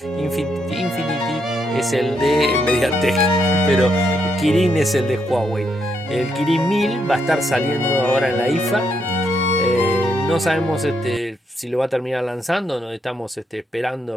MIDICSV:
0, 0, Header, 1, 5, 480
1, 0, Start_track
1, 0, Key_signature, -5, "major"
1, 0, Tempo, 493827
1, 1400, Time_signature, 6, 3, 24, 8
1, 3316, Tempo, 530504
1, 5716, Tempo, 494641
1, 9076, Tempo, 506757
1, 10630, End_track
2, 0, Start_track
2, 0, Title_t, "Violin"
2, 0, Program_c, 0, 40
2, 689, Note_on_c, 0, 77, 62
2, 910, Note_off_c, 0, 77, 0
2, 932, Note_on_c, 0, 78, 70
2, 978, Note_off_c, 0, 78, 0
2, 1053, Note_on_c, 0, 80, 83
2, 1099, Note_off_c, 0, 80, 0
2, 1164, Note_on_c, 0, 82, 71
2, 1242, Note_off_c, 0, 82, 0
2, 2108, Note_on_c, 0, 82, 92
2, 2346, Note_on_c, 0, 84, 108
2, 2361, Note_off_c, 0, 82, 0
2, 2463, Note_off_c, 0, 84, 0
2, 2468, Note_on_c, 0, 85, 100
2, 2516, Note_off_c, 0, 85, 0
2, 2592, Note_on_c, 0, 87, 107
2, 2669, Note_off_c, 0, 87, 0
2, 2834, Note_on_c, 0, 78, 87
2, 2912, Note_off_c, 0, 78, 0
2, 3079, Note_on_c, 0, 80, 102
2, 3194, Note_off_c, 0, 80, 0
2, 3202, Note_on_c, 0, 82, 89
2, 3308, Note_off_c, 0, 82, 0
2, 3314, Note_on_c, 0, 78, 80
2, 3556, Note_on_c, 0, 75, 74
2, 3569, Note_off_c, 0, 78, 0
2, 3780, Note_off_c, 0, 75, 0
2, 3786, Note_on_c, 0, 77, 83
2, 4019, Note_off_c, 0, 77, 0
2, 4025, Note_on_c, 0, 78, 67
2, 4155, Note_on_c, 0, 77, 61
2, 4168, Note_off_c, 0, 78, 0
2, 4270, Note_on_c, 0, 75, 61
2, 4284, Note_off_c, 0, 77, 0
2, 4996, Note_off_c, 0, 75, 0
2, 5486, Note_on_c, 0, 80, 55
2, 5605, Note_on_c, 0, 78, 48
2, 5619, Note_off_c, 0, 80, 0
2, 5716, Note_on_c, 0, 77, 62
2, 5730, Note_off_c, 0, 78, 0
2, 5958, Note_on_c, 0, 82, 78
2, 5972, Note_off_c, 0, 77, 0
2, 6439, Note_on_c, 0, 80, 59
2, 6454, Note_off_c, 0, 82, 0
2, 6667, Note_off_c, 0, 80, 0
2, 6673, Note_on_c, 0, 77, 72
2, 7160, Note_on_c, 0, 78, 72
2, 7174, Note_off_c, 0, 77, 0
2, 7401, Note_off_c, 0, 78, 0
2, 7407, Note_on_c, 0, 78, 86
2, 7641, Note_off_c, 0, 78, 0
2, 7647, Note_on_c, 0, 75, 76
2, 7770, Note_on_c, 0, 77, 65
2, 7784, Note_off_c, 0, 75, 0
2, 7890, Note_on_c, 0, 78, 76
2, 7904, Note_off_c, 0, 77, 0
2, 8114, Note_off_c, 0, 78, 0
2, 8120, Note_on_c, 0, 75, 83
2, 8249, Note_on_c, 0, 73, 71
2, 8264, Note_off_c, 0, 75, 0
2, 8354, Note_on_c, 0, 82, 85
2, 8368, Note_off_c, 0, 73, 0
2, 8479, Note_on_c, 0, 80, 79
2, 8493, Note_off_c, 0, 82, 0
2, 8588, Note_off_c, 0, 80, 0
2, 8593, Note_on_c, 0, 78, 80
2, 8819, Note_off_c, 0, 78, 0
2, 8825, Note_on_c, 0, 85, 97
2, 9298, Note_off_c, 0, 85, 0
2, 9311, Note_on_c, 0, 84, 69
2, 9548, Note_on_c, 0, 82, 73
2, 9562, Note_off_c, 0, 84, 0
2, 9791, Note_on_c, 0, 79, 64
2, 9805, Note_off_c, 0, 82, 0
2, 9911, Note_off_c, 0, 79, 0
2, 9919, Note_on_c, 0, 75, 57
2, 10029, Note_on_c, 0, 73, 54
2, 10043, Note_off_c, 0, 75, 0
2, 10630, Note_off_c, 0, 73, 0
2, 10630, End_track
3, 0, Start_track
3, 0, Title_t, "Violin"
3, 0, Program_c, 1, 40
3, 0, Note_on_c, 1, 73, 50
3, 688, Note_on_c, 1, 77, 57
3, 702, Note_off_c, 1, 73, 0
3, 2106, Note_off_c, 1, 77, 0
3, 2112, Note_on_c, 1, 75, 68
3, 2813, Note_off_c, 1, 75, 0
3, 2836, Note_on_c, 1, 75, 75
3, 4243, Note_off_c, 1, 75, 0
3, 4275, Note_on_c, 1, 73, 46
3, 5005, Note_on_c, 1, 72, 43
3, 5019, Note_off_c, 1, 73, 0
3, 5534, Note_off_c, 1, 72, 0
3, 5725, Note_on_c, 1, 73, 45
3, 5803, Note_off_c, 1, 73, 0
3, 5970, Note_on_c, 1, 73, 36
3, 6048, Note_off_c, 1, 73, 0
3, 6211, Note_on_c, 1, 73, 42
3, 6289, Note_off_c, 1, 73, 0
3, 6455, Note_on_c, 1, 73, 42
3, 6532, Note_off_c, 1, 73, 0
3, 6693, Note_on_c, 1, 73, 43
3, 6771, Note_off_c, 1, 73, 0
3, 6931, Note_on_c, 1, 73, 51
3, 7009, Note_off_c, 1, 73, 0
3, 7176, Note_on_c, 1, 73, 50
3, 7254, Note_off_c, 1, 73, 0
3, 7428, Note_on_c, 1, 73, 52
3, 7505, Note_off_c, 1, 73, 0
3, 7658, Note_on_c, 1, 73, 53
3, 7736, Note_off_c, 1, 73, 0
3, 7900, Note_on_c, 1, 73, 51
3, 7978, Note_off_c, 1, 73, 0
3, 8144, Note_on_c, 1, 73, 52
3, 8222, Note_off_c, 1, 73, 0
3, 8375, Note_on_c, 1, 73, 50
3, 8452, Note_off_c, 1, 73, 0
3, 8617, Note_on_c, 1, 70, 54
3, 9329, Note_on_c, 1, 67, 54
3, 9343, Note_off_c, 1, 70, 0
3, 10030, Note_off_c, 1, 67, 0
3, 10035, Note_on_c, 1, 65, 43
3, 10630, Note_off_c, 1, 65, 0
3, 10630, End_track
4, 0, Start_track
4, 0, Title_t, "Viola"
4, 0, Program_c, 2, 41
4, 0, Note_on_c, 2, 68, 54
4, 645, Note_off_c, 2, 68, 0
4, 679, Note_on_c, 2, 73, 70
4, 1381, Note_off_c, 2, 73, 0
4, 1394, Note_on_c, 2, 74, 73
4, 1630, Note_off_c, 2, 74, 0
4, 1636, Note_on_c, 2, 70, 70
4, 1869, Note_off_c, 2, 70, 0
4, 1873, Note_on_c, 2, 68, 63
4, 2106, Note_off_c, 2, 68, 0
4, 2118, Note_on_c, 2, 66, 75
4, 2816, Note_off_c, 2, 66, 0
4, 2827, Note_on_c, 2, 70, 82
4, 3534, Note_off_c, 2, 70, 0
4, 3548, Note_on_c, 2, 70, 81
4, 4253, Note_off_c, 2, 70, 0
4, 4263, Note_on_c, 2, 68, 52
4, 4931, Note_off_c, 2, 68, 0
4, 4996, Note_on_c, 2, 66, 58
4, 5069, Note_off_c, 2, 66, 0
4, 5237, Note_on_c, 2, 68, 42
4, 5360, Note_on_c, 2, 70, 47
4, 5374, Note_off_c, 2, 68, 0
4, 5474, Note_off_c, 2, 70, 0
4, 5480, Note_on_c, 2, 72, 48
4, 5552, Note_off_c, 2, 72, 0
4, 6447, Note_on_c, 2, 65, 54
4, 7129, Note_off_c, 2, 65, 0
4, 7167, Note_on_c, 2, 66, 66
4, 8570, Note_off_c, 2, 66, 0
4, 8596, Note_on_c, 2, 70, 69
4, 9297, Note_off_c, 2, 70, 0
4, 9315, Note_on_c, 2, 67, 57
4, 10019, Note_off_c, 2, 67, 0
4, 10032, Note_on_c, 2, 65, 42
4, 10630, Note_off_c, 2, 65, 0
4, 10630, End_track
5, 0, Start_track
5, 0, Title_t, "Cello"
5, 0, Program_c, 3, 42
5, 0, Note_on_c, 3, 41, 54
5, 693, Note_on_c, 3, 46, 55
5, 708, Note_off_c, 3, 41, 0
5, 1392, Note_off_c, 3, 46, 0
5, 1398, Note_on_c, 3, 46, 65
5, 2096, Note_off_c, 3, 46, 0
5, 2115, Note_on_c, 3, 39, 72
5, 2825, Note_on_c, 3, 42, 85
5, 2839, Note_off_c, 3, 39, 0
5, 4261, Note_off_c, 3, 42, 0
5, 4267, Note_on_c, 3, 44, 58
5, 4980, Note_off_c, 3, 44, 0
5, 4994, Note_on_c, 3, 44, 49
5, 5517, Note_off_c, 3, 44, 0
5, 5719, Note_on_c, 3, 49, 51
5, 6360, Note_off_c, 3, 49, 0
5, 6449, Note_on_c, 3, 49, 55
5, 7082, Note_off_c, 3, 49, 0
5, 7170, Note_on_c, 3, 46, 62
5, 7805, Note_off_c, 3, 46, 0
5, 7896, Note_on_c, 3, 46, 67
5, 8519, Note_off_c, 3, 46, 0
5, 8602, Note_on_c, 3, 42, 65
5, 9317, Note_on_c, 3, 43, 57
5, 9331, Note_off_c, 3, 42, 0
5, 10034, Note_off_c, 3, 43, 0
5, 10039, Note_on_c, 3, 44, 46
5, 10630, Note_off_c, 3, 44, 0
5, 10630, End_track
0, 0, End_of_file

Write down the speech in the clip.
Infinity, Infinity es el de Mediatek, pero Kirin es el de Huawei. El Kirin 1000 va a estar saliendo ahora en la IFA. Eh, no sabemos este, si lo va a terminar lanzando, no estamos este, esperando a